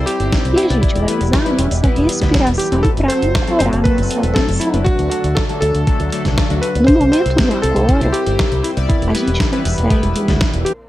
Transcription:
Already playing: G3 C4 E4 G4 C5
0.06 G4, closed hi-hat
0.20 G1 G3 C4 E4 C5, closed hi-hat
0.33 kick, snare, closed hi-hat
0.45 C2, closed hi-hat
0.56 E4, closed hi-hat
0.70 C2 G3 B3 E4 D5, closed hi-hat
0.81 E3 E4 B4, kick, closed hi-hat
0.96 E1, closed hi-hat
1.08 G3 B3 E4 B4, closed hi-hat
1.21 E1, closed hi-hat
1.33 kick, snare, closed hi-hat
1.46 G3 B3 E4 B4, closed hi-hat
1.59 E1, closed hi-hat
1.71 E1, closed hi-hat
1.84 G3 B3 E4 B4, kick, closed hi-hat
1.96 E1, closed hi-hat
2.09 closed hi-hat
2.21 D2 G3 B3 E4 B4, kick, snare, closed hi-hat
2.34 kick, snare, closed hi-hat
2.47 E1, closed hi-hat
2.58 G4, closed hi-hat
2.72 E1 F#3 A3 C4 B4, closed hi-hat
2.83 F#3 C4 F#4 A4, kick, closed hi-hat
2.97 F#1, closed hi-hat
3.08 F#3 A3 C4 A4 C5, closed hi-hat
3.22 F#1, closed hi-hat
3.35 kick, snare, closed hi-hat
3.48 F#3 A3 C4 A4, closed hi-hat
3.59 F#1 C5, closed hi-hat
3.73 F#1, closed hi-hat
3.84 F#3 A3 C4 A4 B4, kick, closed hi-hat
3.98 F#1, closed hi-hat
4.11 closed hi-hat
4.23 E1 F#3 A3 C4 A4, closed hi-hat
4.34 A4, kick, snare, closed hi-hat
4.48 F#1, closed hi-hat
4.60 E4, closed hi-hat
4.74 F#1 F#3 A3 D4 B4, closed hi-hat
4.84 D3 D4 F#4 A4, kick, closed hi-hat
4.99 D2, closed hi-hat
5.10 F#3 A3 D4 F#4 A4, closed hi-hat
5.24 D2, closed hi-hat
5.35 A4, kick, snare, closed hi-hat
5.49 F#3 A3 D4 A4, closed hi-hat
5.61 D2 A4, closed hi-hat
5.75 D2, closed hi-hat
5.87 F#3 A3 D4 A4, kick, closed hi-hat
6.00 D2, closed hi-hat
6.12 F#3 A3 D4 A4, closed hi-hat
6.25 C2, kick, snare, closed hi-hat
6.38 kick, snare, closed hi-hat
6.50 D2 F#3 A3 D4 F#4, closed hi-hat
6.62 B4, closed hi-hat
6.75 D2, closed hi-hat
6.87 C4 E4 G4 C5, kick, closed hi-hat
7.00 C2, closed hi-hat
7.12 G3 C4 E4 C5, closed hi-hat
7.26 C2, closed hi-hat
7.38 kick, snare, closed hi-hat
7.51 G3 C4 E4 C5, closed hi-hat
7.62 C2 A4, closed hi-hat
7.76 C2, closed hi-hat
7.89 G3 C4 E4 C5, kick, closed hi-hat
8.01 C2, closed hi-hat
8.13 G4, closed hi-hat
8.26 G1 G3 C4 E4 C5, closed hi-hat
8.39 kick, snare, closed hi-hat
8.52 C2, closed hi-hat
8.63 E4, closed hi-hat
8.77 C2 G3 B3 E4 D5, closed hi-hat
8.89 E3 E4 B4, kick, closed hi-hat
9.02 E1, closed hi-hat
9.15 G3 B3 E4 B4, closed hi-hat
9.27 E1, closed hi-hat
9.40 kick, snare, closed hi-hat
9.52 G3 B3 E4 B4, closed hi-hat
9.65 E1, closed hi-hat
9.78 E1, closed hi-hat
9.90 G3 B3 E4 B4, kick, closed hi-hat
10.03 E1, closed hi-hat
10.16 closed hi-hat
10.28 D2 G3 B3 E4 B4, kick, snare, closed hi-hat
10.41 kick, snare, closed hi-hat
10.53 E1, closed hi-hat
10.65 G4, closed hi-hat

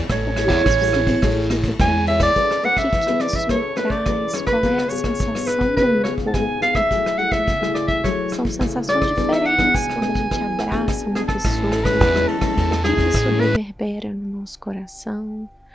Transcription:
0.10 A1 A3 C#5, kick, cross-stick, ride
0.36 E4 G#4 C#5, cross-stick, ride
0.48 E2, kick, ride
0.66 A1 E3, kick, cross-stick, ride
0.81 E4 G#4 C#5
0.93 cross-stick, ride
1.07 kick, ride
1.22 A1 A3 E4 G#4 C#5, kick, cross-stick, ride
1.50 cross-stick, ride
1.64 kick, ride
1.79 E2 E3 E4 G#4 C#5 G#5, kick, cross-stick, ride
2.07 E4 G#4 C#5 E5, ride
2.20 D5, kick, cross-stick, ride
2.35 A3 C#4 G#4 B4, kick, closed hi-hat
2.51 cross-stick
2.63 C#4 G#4 B4 F#5, closed hi-hat
2.77 E5, kick, cross-stick
2.92 E3, kick, closed hi-hat
3.07 C#4 G#4 B4, cross-stick
3.20 D5, cross-stick, closed hi-hat
3.33 E5, kick, closed hi-hat
3.49 A3 C#4 G#4 B4 C#5, kick, cross-stick, closed hi-hat
3.76 C#4 G#4 B4, cross-stick, closed hi-hat
3.90 D5, kick
4.06 E3 C#4 G#4 B4, kick, cross-stick, closed hi-hat
4.34 C#4 G#4 B4 C#5, cross-stick, closed hi-hat
4.46 B4, kick, cross-stick
4.63 C#3 B3 F4 G#4, kick, closed hi-hat
4.78 cross-stick
4.89 B3 F4 G#4 C#5, closed hi-hat
5.04 kick, cross-stick
5.20 G#2, kick, closed hi-hat
5.35 B3 F4 G#4, cross-stick, closed hi-hat
5.46 B4, cross-stick, closed hi-hat
5.61 kick
5.76 C#3 B3 F4 G#4 B4, kick, cross-stick, closed hi-hat
6.03 B3 F4 G#4 C#5, cross-stick, closed hi-hat
6.18 kick
6.27 A5
6.34 G#2 B3 F4 G#4 G#5, kick, cross-stick, closed hi-hat
6.61 B3 F4 G#4 F5, cross-stick, closed hi-hat
6.75 E5, kick, cross-stick
6.91 F#3 A3 E4 G#4, kick, closed hi-hat
7.06 cross-stick
7.17 A3 E4 G#4 F#5, closed hi-hat
7.32 E5, kick, cross-stick
7.46 C#3, kick, closed hi-hat
7.61 A3 E4 G#4, cross-stick
7.72 D5 E5, cross-stick, closed hi-hat
7.87 E5, kick, closed hi-hat
8.03 F#3 A3 E4 G#4 C#5, kick, cross-stick, closed hi-hat
8.32 cross-stick, closed hi-hat
8.45 kick
8.59 C#3 A3 E4 G#4, kick, cross-stick, closed hi-hat
8.88 A3 E4 G#4 D5, cross-stick, closed hi-hat
9.02 kick, cross-stick
9.17 E3 B3 D4 G#4, kick, closed hi-hat
9.33 E5, cross-stick
9.45 F#5, closed hi-hat
9.58 B3 D4 G#4, kick, cross-stick
9.74 B2 G#5, kick, closed hi-hat
9.90 cross-stick, closed hi-hat
10.01 B3 D4 G#4, cross-stick, closed hi-hat
10.15 kick
10.30 E3 B3 D4 G#4, kick, cross-stick, closed hi-hat
10.59 cross-stick, closed hi-hat
10.72 B3 D4 G#4, kick
10.87 B2, kick, cross-stick, closed hi-hat
11.15 B3 D4 G#4, cross-stick, closed hi-hat
11.27 A4, kick, cross-stick
11.43 A1 A2 C#4 E4, kick, cross-stick, ride
11.72 cross-stick, ride
11.84 G#3 C#4 E4 B4, kick, cross-stick, ride
12.00 E2 E3, kick, ride
12.15 G#3 C#4 E4, cross-stick
12.28 A4, ride
12.41 G#3 C#4 E4, kick, cross-stick, ride
12.56 E2 A2 G#3 C#4 E4, kick, ride
12.72 cross-stick
12.83 G#3 C#4 E4 G#4, cross-stick, ride
12.97 E2, kick, ride
13.13 A2 E3, kick, cross-stick, ride
13.28 G#3 C#4 E4
13.40 B4, ride
13.54 G3

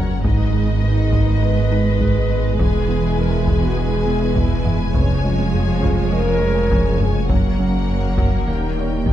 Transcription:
Already playing: F#1 F#2 A#2 C#3 F#3 C#4 A#4 B4 C#5 F#5 A#5
0.24 G#1 G#2 D#3 G#3 B3 D#4 G#4 B4 D#5, taiko
0.54 G#3 D#4
0.83 G#2 D#4
1.12 G#2 G#3, taiko
1.42 G#3 D#4 B4
1.71 G#3 D#4
2.01 G#2 G#3, taiko
2.30 G#3 D#4
2.59 E1 E2 E3 G#4 E5 G#5, taiko
2.88 E3 B3
3.18 E2 A#4
3.39 G#4
3.47 E2 E3, taiko
3.60 F#4
3.77 E3 B3 G#4
4.06 E3 B3
4.35 E2 E3 E4, taiko
4.65 E3 B3, taiko low-mid
4.94 F1 F2 C#3 F3 G#3 C#4 G#4 B4 C#5 F5, taiko
5.24 F3 G#3
5.54 F2 F4
5.83 F2 C#3, taiko
6.12 F3 G#3 A#4
6.42 F3 G#3
6.71 F2 C#3 C#5, taiko
7.00 F3 G#3 G#4, taiko low-mid
7.29 F#1 F#2 F#3 A#3 C#4 A#4 F#5, taiko
7.59 F#3 C#4
7.89 F#2
8.18 F#2 F#3, taiko
8.46 D#1 D#2 D#3 G3 A#3 D#4 D#5 G5
8.77 D#3 A#3 C#5
9.06 D#2 D#3, taiko

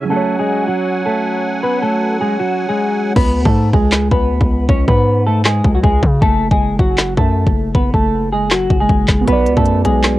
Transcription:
Already playing: C#3 C#4 E4 G#4 G#5
0.05 F#3 C#4
0.10 F#3 A3 F#4 A4 F#5
0.17 C#5
0.39 G#3 G#4
0.68 F#3 F#4
1.06 A3 A4
1.63 B3 B4
1.82 A3 A4
2.21 G#3 G#4
2.40 F#3 F#4
2.69 G#3 G#4
3.16 C#2 B3 B4, kick, crash
3.35 D2
3.45 G#2 A3 A4, kick
3.73 C#2 G#3 G#4, kick
3.92 snare, clap
4.12 C#2 B3 B4, kick
4.31 D2
4.41 C#2, kick
4.69 C#2 C#4 C#5, kick
4.88 G#2 B3 B4, kick
5.27 A3 A4
5.45 G#3 G#4, snare, clap
5.64 C#2, kick
5.75 F#3 F#4
5.83 C#2 G#3 G#4, kick
6.03 C#3, kick
6.22 F#1 A3 A4, kick
6.51 F#1 G#3 G#4, kick
6.79 F#1 F#3 F#4, kick
6.98 snare, clap
7.17 F#2 A3 A4, kick
7.47 F#1, kick
7.75 F#1 B3 B4, kick
7.94 F#1 A3 A4, kick
8.32 G#3 G#4
8.50 F#3 F#4, snare, clap
8.70 F#1, kick
8.80 G#3 G#4
8.89 F#1, kick
9.08 F#1, kick, snare, clap
9.21 B3 F#4
9.28 B1 B3 B4, kick, closed hi-hat
9.33 D5
9.46 C#2, closed hi-hat
9.57 F#2 A3 A4, kick
9.66 closed hi-hat
9.85 B1 G#3 G#4, kick, closed hi-hat
10.03 snare, clap, closed hi-hat

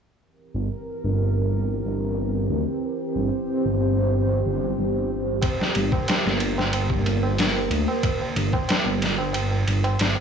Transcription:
0.20 E3 C4 G4 A#4
0.54 G1
1.04 G1
1.85 G1
2.50 D2
2.82 C5
3.16 G1
3.65 G1
4.46 G1
4.78 G1
5.42 D3 A#3 A#4, kick, ride, tabla na
5.60 snare, tabla na
5.75 G1, ride
5.92 kick, tabla na
6.08 snare, ride, tabla na
6.26 G1, snare, tabla na
6.40 ride
6.58 snare, tabla na
6.73 ride, tabla na
6.90 kick, tabla na
7.06 G1, ride
7.23 tabla na
7.38 snare, open hi-hat, tabla na
7.56 tabla na
7.70 D2, ride
7.88 tabla na
8.03 kick, ride, tabla na
8.22 tabla na
8.36 G1, ride
8.53 kick, tabla na
8.69 snare, ride, tabla na
8.86 G1, tabla na
9.02 snare, ride
9.18 tabla na
9.33 ride, tabla na
9.51 tabla na
9.67 G1, ride
9.84 ride, tabla na
9.99 G1, snare, ride, tabla na
10.15 tabla na

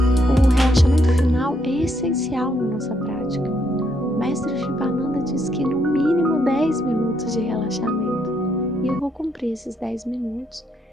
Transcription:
Already playing: B1 D#3 F#3 B3 D#4 F#4 A#4 B4 A#5 D#6
0.17 D#4, closed hi-hat
0.37 B1 B3, kick, closed hi-hat
0.44 closed hi-hat
0.51 closed hi-hat
0.57 clap, closed hi-hat
0.78 D#2 A#4, kick, closed hi-hat
0.98 D#4, closed hi-hat
1.09 cross-stick
1.18 B4, cross-stick, closed hi-hat
1.38 C#3 F#3 G#3 B3 C#4 F#4 D#6
1.59 B4
1.78 F#4
2.00 C#4
2.40 B4 C#6
2.60 F#4 F#6
2.80 C#5 F6
3.01 C#4 D#6
3.20 B4
3.41 F#4
3.61 C#4
3.82 C#6
4.01 B4
4.22 F#4
4.42 C#5 F6
4.63 D#3 B3 D#6
4.83 A#4
5.04 D#4
5.24 B3
5.65 A#4 C#6
5.84 D#4 F#6
6.04 B4 F6
6.25 B3 D#6
6.45 A#4
6.66 D#4
6.86 B3
7.27 A#4
7.46 D#4
7.67 B4
7.87 C#3 G#3 B3 C#4 F#4 C#5 B5 D#6
8.07 B4
8.27 F#4
8.48 C#4
8.89 B4 C#6

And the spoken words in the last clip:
o relaxamento final é essencial na nossa prática. O mestre Shivananda diz que no mínimo 10 minutos de relaxamento. E eu vou cumprir esses 10 minutos